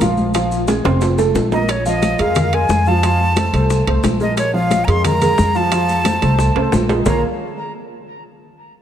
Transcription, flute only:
0, 0, Header, 1, 2, 480
1, 0, Start_track
1, 0, Tempo, 335383
1, 495, Time_signature, 4, 2, 24, 8
1, 12620, End_track
2, 0, Start_track
2, 0, Title_t, "Flute"
2, 0, Program_c, 0, 73
2, 2192, Note_on_c, 0, 75, 83
2, 2441, Note_on_c, 0, 73, 78
2, 2462, Note_off_c, 0, 75, 0
2, 2671, Note_off_c, 0, 73, 0
2, 2687, Note_on_c, 0, 75, 93
2, 3168, Note_on_c, 0, 77, 96
2, 3190, Note_off_c, 0, 75, 0
2, 3637, Note_on_c, 0, 80, 104
2, 3659, Note_off_c, 0, 77, 0
2, 4124, Note_on_c, 0, 81, 107
2, 4145, Note_off_c, 0, 80, 0
2, 5554, Note_off_c, 0, 81, 0
2, 6038, Note_on_c, 0, 75, 88
2, 6254, Note_off_c, 0, 75, 0
2, 6271, Note_on_c, 0, 73, 89
2, 6490, Note_off_c, 0, 73, 0
2, 6513, Note_on_c, 0, 77, 100
2, 6935, Note_on_c, 0, 82, 73
2, 6957, Note_off_c, 0, 77, 0
2, 7009, Note_on_c, 0, 84, 98
2, 7030, Note_off_c, 0, 82, 0
2, 7232, Note_off_c, 0, 84, 0
2, 7241, Note_on_c, 0, 82, 115
2, 7964, Note_on_c, 0, 81, 113
2, 7986, Note_off_c, 0, 82, 0
2, 9630, Note_off_c, 0, 81, 0
2, 10123, Note_on_c, 0, 82, 83
2, 10334, Note_off_c, 0, 82, 0
2, 12620, End_track
0, 0, End_of_file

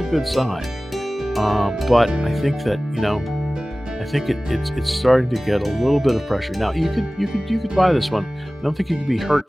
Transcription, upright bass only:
0, 0, Header, 1, 2, 480
1, 0, Start_track
1, 0, Key_signature, 2, "major"
1, 0, Tempo, 592300
1, 1693, Time_signature, 4, 2, 24, 8
1, 7629, End_track
2, 0, Start_track
2, 0, Title_t, "Upright bass"
2, 0, Program_c, 0, 32
2, 0, Note_on_c, 0, 35, 96
2, 247, Note_on_c, 0, 47, 97
2, 259, Note_off_c, 0, 35, 0
2, 447, Note_off_c, 0, 47, 0
2, 487, Note_on_c, 0, 35, 91
2, 785, Note_off_c, 0, 35, 0
2, 966, Note_on_c, 0, 35, 96
2, 1166, Note_off_c, 0, 35, 0
2, 1210, Note_on_c, 0, 35, 90
2, 1408, Note_off_c, 0, 35, 0
2, 1448, Note_on_c, 0, 36, 96
2, 1647, Note_off_c, 0, 36, 0
2, 1683, Note_on_c, 0, 38, 107
2, 2080, Note_off_c, 0, 38, 0
2, 2167, Note_on_c, 0, 50, 99
2, 2366, Note_off_c, 0, 50, 0
2, 2409, Note_on_c, 0, 38, 86
2, 2607, Note_off_c, 0, 38, 0
2, 2643, Note_on_c, 0, 38, 109
2, 2843, Note_off_c, 0, 38, 0
2, 3004, Note_on_c, 0, 33, 87
2, 3203, Note_off_c, 0, 33, 0
2, 3252, Note_on_c, 0, 36, 73
2, 3350, Note_off_c, 0, 36, 0
2, 3372, Note_on_c, 0, 36, 93
2, 3569, Note_off_c, 0, 36, 0
2, 3615, Note_on_c, 0, 38, 86
2, 3810, Note_off_c, 0, 38, 0
2, 3853, Note_on_c, 0, 38, 88
2, 4246, Note_off_c, 0, 38, 0
2, 4334, Note_on_c, 0, 38, 75
2, 5021, Note_off_c, 0, 38, 0
2, 5059, Note_on_c, 0, 36, 73
2, 5253, Note_off_c, 0, 36, 0
2, 5297, Note_on_c, 0, 36, 79
2, 5492, Note_off_c, 0, 36, 0
2, 5522, Note_on_c, 0, 38, 92
2, 5723, Note_off_c, 0, 38, 0
2, 5767, Note_on_c, 0, 38, 80
2, 6164, Note_off_c, 0, 38, 0
2, 6245, Note_on_c, 0, 38, 75
2, 6938, Note_off_c, 0, 38, 0
2, 6963, Note_on_c, 0, 36, 73
2, 7165, Note_off_c, 0, 36, 0
2, 7200, Note_on_c, 0, 30, 88
2, 7403, Note_off_c, 0, 30, 0
2, 7445, Note_on_c, 0, 31, 99
2, 7629, Note_off_c, 0, 31, 0
2, 7629, End_track
0, 0, End_of_file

